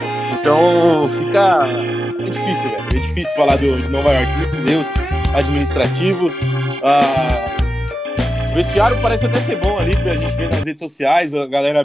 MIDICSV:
0, 0, Header, 1, 6, 480
1, 0, Start_track
1, 0, Tempo, 584795
1, 469, Time_signature, 4, 2, 24, 8
1, 8728, End_track
2, 0, Start_track
2, 0, Title_t, "Overdriven electric guitar"
2, 0, Program_c, 0, 29
2, 22, Note_on_c, 0, 68, 86
2, 252, Note_off_c, 0, 68, 0
2, 259, Note_on_c, 0, 65, 78
2, 1892, Note_off_c, 0, 65, 0
2, 1938, Note_on_c, 0, 68, 79
2, 2171, Note_off_c, 0, 68, 0
2, 2181, Note_on_c, 0, 68, 74
2, 2241, Note_off_c, 0, 68, 0
2, 2431, Note_on_c, 0, 70, 82
2, 2491, Note_off_c, 0, 70, 0
2, 2665, Note_on_c, 0, 75, 88
2, 2894, Note_off_c, 0, 75, 0
2, 2907, Note_on_c, 0, 70, 85
2, 3336, Note_off_c, 0, 70, 0
2, 3385, Note_on_c, 0, 67, 88
2, 3614, Note_off_c, 0, 67, 0
2, 3626, Note_on_c, 0, 70, 80
2, 3855, Note_off_c, 0, 70, 0
2, 3870, Note_on_c, 0, 67, 84
2, 4090, Note_off_c, 0, 67, 0
2, 4100, Note_on_c, 0, 67, 87
2, 5769, Note_off_c, 0, 67, 0
2, 5779, Note_on_c, 0, 67, 79
2, 5999, Note_off_c, 0, 67, 0
2, 6009, Note_on_c, 0, 67, 89
2, 6246, Note_off_c, 0, 67, 0
2, 6254, Note_on_c, 0, 70, 93
2, 6466, Note_off_c, 0, 70, 0
2, 6492, Note_on_c, 0, 74, 103
2, 6727, Note_off_c, 0, 74, 0
2, 6736, Note_on_c, 0, 76, 90
2, 7216, Note_off_c, 0, 76, 0
2, 7224, Note_on_c, 0, 74, 101
2, 8728, Note_off_c, 0, 74, 0
2, 8728, End_track
3, 0, Start_track
3, 0, Title_t, "Tonewheel organ"
3, 0, Program_c, 1, 16
3, 0, Note_on_c, 1, 46, 63
3, 0, Note_on_c, 1, 60, 63
3, 0, Note_on_c, 1, 62, 62
3, 0, Note_on_c, 1, 65, 79
3, 288, Note_off_c, 1, 46, 0
3, 290, Note_off_c, 1, 60, 0
3, 290, Note_off_c, 1, 62, 0
3, 291, Note_off_c, 1, 65, 0
3, 356, Note_on_c, 1, 46, 67
3, 357, Note_on_c, 1, 62, 61
3, 361, Note_on_c, 1, 60, 68
3, 364, Note_on_c, 1, 70, 81
3, 770, Note_off_c, 1, 46, 0
3, 771, Note_off_c, 1, 62, 0
3, 773, Note_off_c, 1, 60, 0
3, 775, Note_off_c, 1, 70, 0
3, 837, Note_on_c, 1, 46, 75
3, 839, Note_on_c, 1, 60, 81
3, 839, Note_on_c, 1, 62, 77
3, 843, Note_on_c, 1, 68, 79
3, 1251, Note_off_c, 1, 46, 0
3, 1252, Note_off_c, 1, 60, 0
3, 1252, Note_off_c, 1, 62, 0
3, 1254, Note_off_c, 1, 68, 0
3, 1314, Note_on_c, 1, 46, 78
3, 1315, Note_on_c, 1, 60, 77
3, 1317, Note_on_c, 1, 62, 67
3, 1319, Note_on_c, 1, 68, 85
3, 1730, Note_off_c, 1, 46, 0
3, 1730, Note_off_c, 1, 60, 0
3, 1731, Note_off_c, 1, 62, 0
3, 1732, Note_off_c, 1, 68, 0
3, 1795, Note_on_c, 1, 60, 67
3, 1796, Note_on_c, 1, 46, 71
3, 1798, Note_on_c, 1, 62, 68
3, 1800, Note_on_c, 1, 68, 81
3, 2210, Note_off_c, 1, 60, 0
3, 2211, Note_off_c, 1, 46, 0
3, 2212, Note_off_c, 1, 62, 0
3, 2213, Note_off_c, 1, 68, 0
3, 2278, Note_on_c, 1, 46, 72
3, 2281, Note_on_c, 1, 62, 67
3, 2282, Note_on_c, 1, 60, 71
3, 2284, Note_on_c, 1, 65, 77
3, 2389, Note_off_c, 1, 46, 0
3, 2390, Note_off_c, 1, 62, 0
3, 2391, Note_off_c, 1, 60, 0
3, 2392, Note_off_c, 1, 65, 0
3, 2752, Note_on_c, 1, 61, 62
3, 2754, Note_on_c, 1, 65, 62
3, 2762, Note_on_c, 1, 67, 72
3, 3169, Note_off_c, 1, 61, 0
3, 3170, Note_off_c, 1, 65, 0
3, 3174, Note_off_c, 1, 67, 0
3, 3233, Note_on_c, 1, 61, 77
3, 3235, Note_on_c, 1, 65, 67
3, 3239, Note_on_c, 1, 67, 82
3, 3650, Note_off_c, 1, 61, 0
3, 3650, Note_off_c, 1, 65, 0
3, 3652, Note_off_c, 1, 67, 0
3, 3717, Note_on_c, 1, 61, 63
3, 3723, Note_on_c, 1, 67, 70
3, 3724, Note_on_c, 1, 65, 65
3, 4132, Note_off_c, 1, 61, 0
3, 4134, Note_off_c, 1, 67, 0
3, 4135, Note_off_c, 1, 65, 0
3, 4197, Note_on_c, 1, 61, 68
3, 4203, Note_on_c, 1, 65, 59
3, 4209, Note_on_c, 1, 67, 76
3, 4611, Note_off_c, 1, 61, 0
3, 4614, Note_off_c, 1, 65, 0
3, 4617, Note_off_c, 1, 67, 0
3, 4677, Note_on_c, 1, 61, 89
3, 4683, Note_on_c, 1, 65, 75
3, 4685, Note_on_c, 1, 70, 88
3, 5091, Note_off_c, 1, 61, 0
3, 5094, Note_off_c, 1, 65, 0
3, 5095, Note_off_c, 1, 70, 0
3, 5157, Note_on_c, 1, 61, 87
3, 5160, Note_on_c, 1, 65, 77
3, 5164, Note_on_c, 1, 67, 82
3, 5571, Note_off_c, 1, 61, 0
3, 5573, Note_off_c, 1, 65, 0
3, 5575, Note_off_c, 1, 67, 0
3, 5635, Note_on_c, 1, 65, 72
3, 5636, Note_on_c, 1, 61, 72
3, 5640, Note_on_c, 1, 70, 81
3, 6050, Note_off_c, 1, 61, 0
3, 6050, Note_off_c, 1, 65, 0
3, 6052, Note_off_c, 1, 70, 0
3, 6123, Note_on_c, 1, 61, 77
3, 6125, Note_on_c, 1, 65, 63
3, 6129, Note_on_c, 1, 67, 78
3, 6231, Note_off_c, 1, 61, 0
3, 6232, Note_off_c, 1, 65, 0
3, 6234, Note_off_c, 1, 67, 0
3, 6608, Note_on_c, 1, 60, 68
3, 6609, Note_on_c, 1, 62, 61
3, 6609, Note_on_c, 1, 68, 72
3, 7016, Note_off_c, 1, 60, 0
3, 7016, Note_off_c, 1, 62, 0
3, 7017, Note_off_c, 1, 68, 0
3, 7082, Note_on_c, 1, 60, 80
3, 7087, Note_on_c, 1, 62, 68
3, 7090, Note_on_c, 1, 67, 93
3, 7493, Note_off_c, 1, 60, 0
3, 7495, Note_off_c, 1, 62, 0
3, 7497, Note_off_c, 1, 67, 0
3, 7559, Note_on_c, 1, 60, 68
3, 7562, Note_on_c, 1, 62, 57
3, 7564, Note_on_c, 1, 65, 74
3, 7972, Note_off_c, 1, 60, 0
3, 7973, Note_off_c, 1, 62, 0
3, 7974, Note_off_c, 1, 65, 0
3, 8035, Note_on_c, 1, 60, 89
3, 8038, Note_on_c, 1, 62, 80
3, 8044, Note_on_c, 1, 68, 96
3, 8449, Note_off_c, 1, 60, 0
3, 8451, Note_off_c, 1, 62, 0
3, 8454, Note_off_c, 1, 68, 0
3, 8516, Note_on_c, 1, 60, 77
3, 8524, Note_on_c, 1, 62, 70
3, 8526, Note_on_c, 1, 68, 86
3, 8728, Note_off_c, 1, 60, 0
3, 8728, Note_off_c, 1, 62, 0
3, 8728, Note_off_c, 1, 68, 0
3, 8728, End_track
4, 0, Start_track
4, 0, Title_t, "Fingered electric bass"
4, 0, Program_c, 2, 33
4, 2387, Note_on_c, 2, 39, 97
4, 2603, Note_off_c, 2, 39, 0
4, 2869, Note_on_c, 2, 39, 82
4, 3300, Note_off_c, 2, 39, 0
4, 3342, Note_on_c, 2, 37, 101
4, 3678, Note_off_c, 2, 37, 0
4, 3713, Note_on_c, 2, 51, 83
4, 3932, Note_off_c, 2, 51, 0
4, 4192, Note_on_c, 2, 39, 74
4, 4294, Note_off_c, 2, 39, 0
4, 4309, Note_on_c, 2, 39, 93
4, 4740, Note_off_c, 2, 39, 0
4, 4791, Note_on_c, 2, 48, 88
4, 5006, Note_off_c, 2, 48, 0
4, 5269, Note_on_c, 2, 48, 89
4, 5484, Note_off_c, 2, 48, 0
4, 5880, Note_on_c, 2, 51, 79
4, 5978, Note_off_c, 2, 51, 0
4, 6229, Note_on_c, 2, 34, 98
4, 6444, Note_off_c, 2, 34, 0
4, 6709, Note_on_c, 2, 34, 92
4, 7139, Note_off_c, 2, 34, 0
4, 7192, Note_on_c, 2, 32, 95
4, 7522, Note_off_c, 2, 32, 0
4, 7558, Note_on_c, 2, 46, 88
4, 7773, Note_off_c, 2, 46, 0
4, 8035, Note_on_c, 2, 34, 77
4, 8135, Note_off_c, 2, 34, 0
4, 8149, Note_on_c, 2, 34, 98
4, 8579, Note_off_c, 2, 34, 0
4, 8626, Note_on_c, 2, 43, 83
4, 8728, Note_off_c, 2, 43, 0
4, 8728, End_track
5, 0, Start_track
5, 0, Title_t, "Muted fingered electric bass strokes"
5, 6126, Note_on_c, 9, 29, 38
5, 6208, Note_off_c, 9, 29, 0
5, 8728, End_track
6, 0, Start_track
6, 0, Title_t, "Drums"
6, 2386, Note_on_c, 9, 42, 77
6, 2388, Note_on_c, 9, 36, 103
6, 2468, Note_off_c, 9, 42, 0
6, 2470, Note_off_c, 9, 36, 0
6, 2628, Note_on_c, 9, 42, 57
6, 2710, Note_off_c, 9, 42, 0
6, 2864, Note_on_c, 9, 42, 60
6, 2875, Note_on_c, 9, 38, 83
6, 2946, Note_off_c, 9, 42, 0
6, 2957, Note_off_c, 9, 38, 0
6, 3110, Note_on_c, 9, 42, 54
6, 3192, Note_off_c, 9, 42, 0
6, 3349, Note_on_c, 9, 42, 77
6, 3431, Note_off_c, 9, 42, 0
6, 3588, Note_on_c, 9, 42, 55
6, 3670, Note_off_c, 9, 42, 0
6, 3827, Note_on_c, 9, 42, 83
6, 3839, Note_on_c, 9, 38, 103
6, 3909, Note_off_c, 9, 42, 0
6, 3921, Note_off_c, 9, 38, 0
6, 4068, Note_on_c, 9, 42, 62
6, 4069, Note_on_c, 9, 36, 77
6, 4150, Note_off_c, 9, 42, 0
6, 4151, Note_off_c, 9, 36, 0
6, 4308, Note_on_c, 9, 36, 104
6, 4308, Note_on_c, 9, 42, 85
6, 4390, Note_off_c, 9, 42, 0
6, 4391, Note_off_c, 9, 36, 0
6, 4548, Note_on_c, 9, 42, 56
6, 4630, Note_off_c, 9, 42, 0
6, 4785, Note_on_c, 9, 42, 75
6, 4797, Note_on_c, 9, 38, 96
6, 4867, Note_off_c, 9, 42, 0
6, 4879, Note_off_c, 9, 38, 0
6, 5028, Note_on_c, 9, 42, 59
6, 5110, Note_off_c, 9, 42, 0
6, 5264, Note_on_c, 9, 42, 70
6, 5346, Note_off_c, 9, 42, 0
6, 5507, Note_on_c, 9, 42, 54
6, 5589, Note_off_c, 9, 42, 0
6, 5747, Note_on_c, 9, 42, 74
6, 5758, Note_on_c, 9, 38, 102
6, 5829, Note_off_c, 9, 42, 0
6, 5840, Note_off_c, 9, 38, 0
6, 5987, Note_on_c, 9, 42, 53
6, 5990, Note_on_c, 9, 36, 67
6, 6069, Note_off_c, 9, 42, 0
6, 6072, Note_off_c, 9, 36, 0
6, 6227, Note_on_c, 9, 42, 77
6, 6230, Note_on_c, 9, 36, 115
6, 6310, Note_off_c, 9, 42, 0
6, 6313, Note_off_c, 9, 36, 0
6, 6468, Note_on_c, 9, 42, 54
6, 6550, Note_off_c, 9, 42, 0
6, 6708, Note_on_c, 9, 42, 65
6, 6720, Note_on_c, 9, 38, 90
6, 6791, Note_off_c, 9, 42, 0
6, 6802, Note_off_c, 9, 38, 0
6, 6953, Note_on_c, 9, 42, 49
6, 7035, Note_off_c, 9, 42, 0
6, 7191, Note_on_c, 9, 42, 75
6, 7273, Note_off_c, 9, 42, 0
6, 7427, Note_on_c, 9, 42, 58
6, 7509, Note_off_c, 9, 42, 0
6, 7665, Note_on_c, 9, 42, 78
6, 7677, Note_on_c, 9, 38, 104
6, 7748, Note_off_c, 9, 42, 0
6, 7759, Note_off_c, 9, 38, 0
6, 7906, Note_on_c, 9, 42, 52
6, 7909, Note_on_c, 9, 36, 72
6, 7988, Note_off_c, 9, 42, 0
6, 7991, Note_off_c, 9, 36, 0
6, 8146, Note_on_c, 9, 42, 83
6, 8149, Note_on_c, 9, 36, 102
6, 8228, Note_off_c, 9, 42, 0
6, 8231, Note_off_c, 9, 36, 0
6, 8386, Note_on_c, 9, 42, 60
6, 8468, Note_off_c, 9, 42, 0
6, 8630, Note_on_c, 9, 42, 76
6, 8642, Note_on_c, 9, 38, 93
6, 8712, Note_off_c, 9, 42, 0
6, 8724, Note_off_c, 9, 38, 0
6, 8728, End_track
0, 0, End_of_file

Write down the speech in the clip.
Então, fica... É difícil, velho. É difícil falar do, de Nova York. Muitos erros administrativos. Uh, o vestiário parece até ser bom ali pra gente ver nas redes sociais, a galera